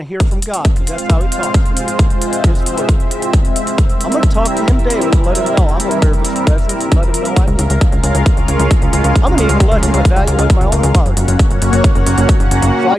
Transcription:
0.20 G#3 C4 F4 C5 F5, kick, closed hi-hat
0.31 closed hi-hat
0.42 closed hi-hat
0.54 closed hi-hat
0.65 kick, closed hi-hat
0.76 closed hi-hat
0.87 closed hi-hat
0.98 closed hi-hat
1.10 kick, closed hi-hat
1.21 closed hi-hat
1.32 closed hi-hat
1.43 closed hi-hat
1.54 kick, closed hi-hat
1.66 closed hi-hat
1.77 closed hi-hat
1.88 closed hi-hat
1.99 E5, kick, closed hi-hat
2.10 closed hi-hat
2.22 closed hi-hat
2.33 closed hi-hat
2.44 kick, closed hi-hat
2.55 closed hi-hat
2.66 closed hi-hat
2.78 closed hi-hat
2.89 kick, closed hi-hat
3.00 closed hi-hat
3.11 closed hi-hat
3.22 closed hi-hat
3.33 kick, closed hi-hat
3.45 closed hi-hat
3.56 closed hi-hat
3.67 closed hi-hat
3.78 G3 E4 A#4, kick, closed hi-hat
3.90 closed hi-hat
4.01 closed hi-hat
4.12 closed hi-hat
4.23 kick, closed hi-hat
4.34 closed hi-hat
4.45 closed hi-hat
4.57 closed hi-hat
4.68 kick, closed hi-hat
4.79 closed hi-hat
4.90 closed hi-hat
5.01 closed hi-hat
5.13 kick, closed hi-hat
5.24 closed hi-hat
5.35 closed hi-hat
5.46 closed hi-hat
5.57 kick, closed hi-hat
5.69 closed hi-hat
5.80 closed hi-hat
5.91 closed hi-hat
6.02 kick, closed hi-hat
6.13 closed hi-hat
6.25 closed hi-hat
6.36 closed hi-hat
6.47 kick, closed hi-hat
6.58 closed hi-hat
6.69 closed hi-hat
6.81 closed hi-hat
6.92 kick, closed hi-hat
7.03 closed hi-hat
7.14 closed hi-hat
7.25 closed hi-hat
7.36 G#3 C#4 F4 F5, kick, closed hi-hat
7.48 C#2, closed hi-hat
7.59 C#2, closed hi-hat
7.70 C#2, closed hi-hat
7.81 kick, closed hi-hat
7.92 C#2, closed hi-hat
8.04 C#2, closed hi-hat
8.15 C#2, closed hi-hat
8.26 kick, closed hi-hat
8.37 C#2, closed hi-hat
8.48 C#2, closed hi-hat
8.60 C#2, closed hi-hat
8.71 kick, closed hi-hat
8.82 C#2, closed hi-hat
8.93 C#2, closed hi-hat
9.04 C#2, closed hi-hat
9.16 kick, closed hi-hat
9.27 C#2, closed hi-hat
9.38 C#2, closed hi-hat
9.49 C#2, closed hi-hat
9.60 kick, closed hi-hat
9.72 C#2, closed hi-hat
9.83 C#2, closed hi-hat
9.94 C#2, closed hi-hat
10.05 kick, closed hi-hat
10.16 C#2, closed hi-hat
10.27 C#2, closed hi-hat
10.39 C#2, closed hi-hat
10.50 kick, closed hi-hat
10.61 C#2, closed hi-hat
10.72 C#2, closed hi-hat
10.83 C#2, closed hi-hat
10.95 A#3 C#4 F#4 C#5 F#5, kick, closed hi-hat
11.06 F#1, closed hi-hat
11.17 F#1, closed hi-hat
11.28 F#1, closed hi-hat
11.39 kick, closed hi-hat
11.51 F#1, closed hi-hat
11.62 F#1, closed hi-hat
11.73 F#1, closed hi-hat
11.84 kick, closed hi-hat
11.95 F#1, closed hi-hat
12.06 F#1, closed hi-hat
12.18 F#1, closed hi-hat
12.29 kick, closed hi-hat
12.40 F#1, closed hi-hat
12.51 F#1, closed hi-hat
12.62 F#1, closed hi-hat
12.74 C5

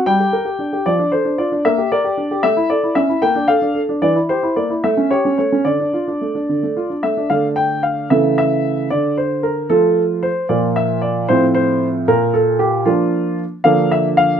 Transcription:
0.06 G3 G5
0.20 G4
0.33 A#4
0.45 G4
0.59 D4
0.73 G4
0.86 F3 D5
0.99 D4
1.12 A4 C5
1.25 D4
1.38 F4 D5
1.52 D4
1.65 A#3 E5
1.78 G4
1.92 A#4 D5
2.04 G4
2.17 D4
2.31 G4
2.43 A3 E5
2.57 E4
2.70 A4 D5
2.83 E4
2.95 C#4 E5
3.09 E4
3.22 A#3 G5
3.35 D4
3.48 A4 F5
3.62 D4
3.75 A4
3.89 D4
4.02 E3 D5
4.15 E4
4.29 G4 C5
4.43 E4
4.56 A#3 D5
4.70 E4
4.84 A3 E5
4.97 C#4
5.11 G4 C#5
5.25 C#4
5.38 A3 C#5
5.52 C#4
5.65 D3 D5
5.80 D4
5.93 F4
6.08 D4
6.21 A3
6.35 D4
6.49 D3
6.63 A3
6.76 F4
6.90 D4
7.03 A3 E5
7.17 D4
7.30 D3 A3 D4 A4 F5
7.56 G5
7.83 F5
8.10 C#3 E3 A3 A4 E5
8.38 E5
8.90 D3 D5
9.18 C5
9.43 A#4
9.70 F3 A3 F4 A4
10.23 C5
10.49 A#2 F3 A#3 F4 D5
10.76 E5
11.02 D5
11.29 A2 F3 C4 F4 C5
11.55 C5
12.08 A#2 A#4
12.34 A4
12.59 G4
12.86 F3 A#3 D4 F4
13.64 D3 F3 A#3 D4 F5
13.92 E5
14.17 F5

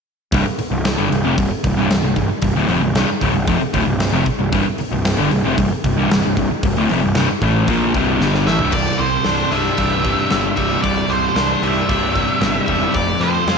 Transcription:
0.32 C1 C2 G2, kick, open hi-hat
0.45 muted overdriven electric guitar stroke, muted distorted electric guitar stroke, muted picked electric bass stroke
0.58 muted picked electric bass stroke, muted overdriven electric guitar stroke, muted distorted electric guitar stroke, open hi-hat
0.71 C1 C2 G2
0.85 snare, open hi-hat
0.98 G1 G2 D3
1.11 C1 C2 G2, open hi-hat
1.24 F1 F2 C3
1.38 C1 C2 G2, kick, open hi-hat
1.51 muted overdriven electric guitar stroke, muted distorted electric guitar stroke, muted picked electric bass stroke
1.64 C1 C2 G2, kick, open hi-hat
1.77 C1 C2 G2
1.90 C1 C2 G2, snare, open hi-hat
2.02 C1 C2 G2
2.16 C1 C2 G2, kick, open hi-hat
2.29 muted overdriven electric guitar stroke, muted picked electric bass stroke, muted distorted electric guitar stroke
2.42 C1 C2 G2, kick, open hi-hat
2.55 D1 D2 A2
2.66 F1 F2 C3, open hi-hat
2.80 C1 C2 G2
2.92 C1 C2, snare, open hi-hat
2.96 G2
3.06 muted picked electric bass stroke, muted distorted electric guitar stroke, muted overdriven electric guitar stroke
3.21 D1 D2 A2, kick, open hi-hat
3.32 C1 C2 G2
3.47 F1 F2 C3, kick, open hi-hat
3.59 muted picked electric bass stroke, muted overdriven electric guitar stroke, muted distorted electric guitar stroke
3.74 D1 D2 A2, kick, open hi-hat
3.85 C1 C2 G2
4.00 snare, open hi-hat
4.12 F1 F2 C3
4.26 muted picked electric bass stroke, muted overdriven electric guitar stroke, muted distorted electric guitar stroke, kick, open hi-hat
4.39 C1 C2 G2
4.52 C1 C2 G2, kick, open hi-hat
4.65 muted overdriven electric guitar stroke, muted picked electric bass stroke, muted distorted electric guitar stroke
4.78 muted picked electric bass stroke, muted overdriven electric guitar stroke, muted distorted electric guitar stroke, open hi-hat
4.91 C1 C2 G2
5.05 snare, open hi-hat
5.18 G1 G2 D3
5.31 C1 C2 G2, open hi-hat
5.44 F1 F2 C3
5.57 C1 C2 G2, kick, open hi-hat
5.71 muted distorted electric guitar stroke, muted overdriven electric guitar stroke, muted picked electric bass stroke
5.84 C1 C2 G2, kick, open hi-hat
5.97 C1 C2 G2
6.11 C1 C2 G2, snare, open hi-hat
6.23 C1 C2 G2
6.37 C1 C2 G2, kick, open hi-hat
6.51 muted overdriven electric guitar stroke, muted distorted electric guitar stroke, muted picked electric bass stroke
6.63 C1 C2 G2, kick, open hi-hat
6.77 D1 D2 A2
6.89 F1 F2 C3, open hi-hat
7.03 C1 C2 G2
7.15 C1 C2 G2, snare, open hi-hat
7.29 muted distorted electric guitar stroke, muted overdriven electric guitar stroke, muted picked electric bass stroke
7.42 A1 A2 E3 A3, kick, open hi-hat
7.68 A#1 A#2 F3 A#3, kick, open hi-hat
7.94 C1 C2 G2 C3, kick, open hi-hat
8.21 G1 G2 D3 G3, snare
8.34 snare
8.47 A1 A2 E3 E5, snare
8.59 C1 C2 G2, floor tom
8.72 C1 C2 D5, kick, crash
8.99 C2 C3 C5, open hi-hat
9.24 C2 G2 D4, snare, open hi-hat
9.51 C2 G3 E5, open hi-hat
9.77 C1 G2 D4, kick, open hi-hat
10.04 C3 G3, kick, open hi-hat
10.30 G1 G2 C3, snare, open hi-hat
10.56 C1 G2 G3 E5, kick, open hi-hat
10.82 C1 C2 D5, kick, open hi-hat
11.08 C2 C3 C5, snare, open hi-hat
11.35 C2 G2 D4, snare, open hi-hat
11.62 C2 G3 E5, open hi-hat
11.88 C1 G2 D4, kick, open hi-hat
12.15 C3 G3, kick, open hi-hat
12.41 G1 G2 C3, snare, open hi-hat
12.66 E1 G2 G3 E5, kick, open hi-hat
12.94 F1 F2 D5, kick, open hi-hat
13.20 F2 A3 C5, snare, open hi-hat
13.47 F2 F3 F4, snare, open hi-hat

